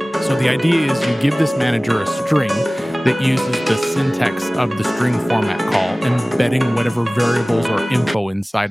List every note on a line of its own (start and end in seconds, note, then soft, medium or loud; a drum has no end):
0.01 0.10 C#5 medium
0.01 high conga medium
0.13 0.37 A1 loud
0.13 0.41 E3 loud
0.13 0.41 A3 medium
0.13 0.27 C#4 medium
0.13 0.41 C#4 medium
0.13 0.27 E4 medium
0.13 0.41 G#4 loud
0.13 0.27 A4 medium
0.13 0.26 A4 medium
0.13 0.28 C#5 medium
0.13 cross-stick medium
0.13 open hi-hat medium
0.13 high conga medium
0.13 low conga medium
0.13 shaker medium
0.30 0.40 C#4 medium
0.30 0.40 E4 medium
0.30 0.40 A4 loud
0.30 cross-stick loud
0.30 shaker medium
0.42 0.79 B1 loud
0.42 0.60 E3 medium
0.42 0.61 A3 medium
0.42 0.61 C#4 medium
0.42 0.61 G#4 loud
0.42 0.58 B4 medium
0.42 kick loud
0.42 shaker medium
0.59 0.69 B4 medium
0.72 0.85 C#4 medium
0.72 0.85 E4 medium
0.72 0.85 G#4 loud
0.72 cross-stick loud
0.72 high conga medium
0.72 shaker medium
0.88 1.12 A1 loud
0.88 1.03 E3 medium
0.88 1.04 A3 medium
0.88 1.04 C#4 medium
0.88 1.04 G#4 medium
0.88 0.98 A4 medium
0.88 1.01 C#5 medium
0.88 high conga medium
0.88 shaker medium
1.02 kick loud
1.02 cross-stick medium
1.02 clap medium
1.02 shaker medium
1.18 1.41 A1 medium
1.18 1.33 E3 medium
1.18 1.33 A3 medium
1.18 1.33 C#4 medium
1.18 1.33 G#4 medium
1.18 high conga medium
1.31 1.41 C#4 medium
1.31 1.41 E4 medium
1.31 1.41 A4 medium
1.31 1.43 C#5 medium
1.31 1.46 C#5 medium
1.31 shaker medium
1.47 1.58 B1 loud
1.47 shaker medium
1.60 2.06 C#2 loud
1.60 1.78 E3 medium
1.60 1.78 B3 medium
1.60 1.78 C#4 medium
1.60 1.78 G#4 loud
1.60 kick loud
1.60 low conga medium
1.60 shaker medium
1.90 2.06 C#5 medium
1.90 cross-stick loud
1.90 high conga medium
1.90 shaker medium
2.06 2.21 E3 medium
2.06 2.21 B3 medium
2.06 2.21 C#4 medium
2.06 2.21 G#4 medium
2.06 2.16 B4 medium
2.06 2.18 C#5 medium
2.06 shaker medium
2.19 kick medium
2.19 shaker medium
2.36 2.45 C#5 medium
2.36 high conga medium
2.49 2.72 E1 loud
2.49 2.61 B4 medium
2.49 2.63 C#5 medium
2.49 open hi-hat medium
2.49 high conga medium
2.49 low conga medium
2.49 shaker medium
2.65 cross-stick loud
2.65 shaker medium
2.78 3.14 E2 loud
2.78 2.96 E3 medium
2.78 2.96 G#3 medium
2.78 2.96 B3 medium
2.78 2.96 G#4 loud
2.78 kick loud
2.78 shaker medium
2.95 3.04 G#4 medium
3.07 3.20 B4 medium
3.07 3.22 B4 medium
3.07 cross-stick loud
3.07 high conga medium
3.07 shaker medium
3.24 3.47 C#2 medium
3.24 3.39 E3 medium
3.24 3.39 G#3 medium
3.24 3.39 B3 medium
3.24 3.39 G#4 medium
3.24 high conga medium
3.24 shaker medium
3.37 3.52 B4 medium
3.37 kick loud
3.37 snare medium
3.37 shaker medium
3.53 3.77 C#2 medium
3.53 3.68 E3 medium
3.53 3.68 G#3 medium
3.53 3.68 B3 medium
3.53 3.68 G#4 medium
3.53 3.63 B4 medium
3.53 snare medium
3.53 high conga medium
3.66 3.79 G#4 medium
3.66 3.81 G#4 medium
3.66 snare loud
3.66 open hi-hat medium
3.66 shaker medium
3.83 3.97 E2 medium
3.83 snare medium
3.83 shaker medium
3.96 4.67 F#2 loud
3.96 4.13 F#3 loud
3.96 4.13 A3 medium
3.96 4.09 C#4 loud
3.96 4.14 C#4 medium
3.96 4.09 F#4 loud
3.96 4.09 A4 loud
3.96 4.14 A4 loud
3.96 kick loud
3.96 low conga medium
3.96 shaker medium
4.25 4.37 C#5 medium
4.25 cross-stick loud
4.25 high conga medium
4.25 shaker medium
4.41 4.56 F#3 medium
4.41 4.56 A3 medium
4.41 4.57 C#4 medium
4.41 4.52 E4 medium
4.41 4.52 G#4 medium
4.41 4.57 A4 medium
4.41 4.52 B4 medium
4.41 4.51 B4 medium
4.41 shaker medium
4.54 kick medium
4.54 shaker medium
4.71 4.81 C#5 medium
4.71 high conga medium
4.84 5.08 A1 loud
4.84 5.11 E3 loud
4.84 5.12 A3 medium
4.84 4.97 C#4 medium
4.84 5.12 C#4 medium
4.84 4.97 E4 medium
4.84 5.12 G#4 loud
4.84 4.97 A4 loud
4.84 4.96 A4 medium
4.84 cross-stick medium
4.84 open hi-hat medium
4.84 high conga medium
4.84 low conga medium
4.84 shaker medium
5.00 5.11 C#4 medium
5.00 5.11 E4 medium
5.00 5.11 A4 medium
5.00 cross-stick loud
5.00 shaker medium
5.13 5.50 B1 loud
5.13 5.31 E3 loud
5.13 5.31 A3 medium
5.13 5.31 C#4 medium
5.13 5.31 G#4 loud
5.13 kick loud
5.13 shaker medium
5.30 5.40 B4 medium
5.42 5.56 C#4 medium
5.42 5.56 E4 medium
5.42 5.56 G#4 loud
5.42 cross-stick loud
5.42 high conga medium
5.42 shaker medium
5.59 5.83 A1 loud
5.59 5.74 E3 medium
5.59 5.74 A3 medium
5.59 5.74 C#4 medium
5.59 5.74 G#4 medium
5.59 5.69 A4 medium
5.59 high conga medium
5.59 shaker medium
5.73 kick loud
5.73 cross-stick loud
5.73 clap loud
5.73 shaker medium
5.88 6.12 A1 loud
5.88 6.03 E3 medium
5.88 6.04 A3 medium
5.88 6.04 C#4 medium
5.88 6.04 G#4 medium
5.88 high conga medium
6.02 6.15 C#4 medium
6.02 6.15 E4 medium
6.02 6.15 A4 loud
6.02 6.14 C#5 medium
6.02 shaker medium
6.18 6.29 B1 loud
6.18 shaker medium
6.31 6.77 C#2 loud
6.31 6.49 E3 medium
6.31 6.49 B3 medium
6.31 6.49 C#4 medium
6.31 6.49 G#4 loud
6.31 kick loud
6.31 low conga medium
6.31 shaker medium
6.60 6.73 C#5 medium
6.60 cross-stick loud
6.60 high conga medium
6.60 shaker medium
6.77 6.92 E3 medium
6.77 6.92 B3 medium
6.77 6.92 C#4 medium
6.77 6.92 G#4 medium
6.77 6.87 B4 medium
6.77 shaker medium
6.90 kick medium
6.90 shaker medium
7.06 7.16 C#5 medium
7.06 high conga medium
7.20 7.43 E1 loud
7.20 7.31 G#4 medium
7.20 open hi-hat medium
7.20 high conga medium
7.20 low conga medium
7.20 shaker medium
7.36 cross-stick loud
7.36 shaker medium
7.48 7.85 E2 loud
7.48 7.66 E3 loud
7.48 7.66 G#3 medium
7.48 7.67 B3 medium
7.48 7.67 G#4 loud
7.48 kick loud
7.48 shaker medium
7.65 7.75 B4 medium
7.78 7.90 B4 medium
7.78 cross-stick loud
7.78 high conga medium
7.78 shaker medium
7.94 8.14 C#2 medium
7.94 8.09 E3 medium
7.94 8.09 G#3 medium
7.94 8.10 B3 medium
7.94 8.10 G#4 medium
7.94 high conga loud
7.94 shaker medium
8.08 kick loud
8.08 cross-stick loud
8.08 clap loud
8.08 shaker medium